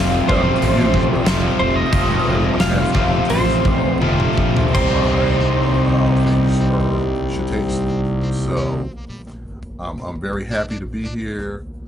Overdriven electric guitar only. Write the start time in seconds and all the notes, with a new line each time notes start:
Already playing: F2 C3 F3 A3 C4 F4
0.28 F2 C3 F3 A3 C4 F4
1.24 F2 C3 F3 A3 C4 F4
1.91 F2 C3 F3 A3 C4 F4
2.93 F2 C3 F3 A3 C4 F4
4.00 F2 C3 F3 A3 C4 F4
4.73 C3 G3 C4 D#4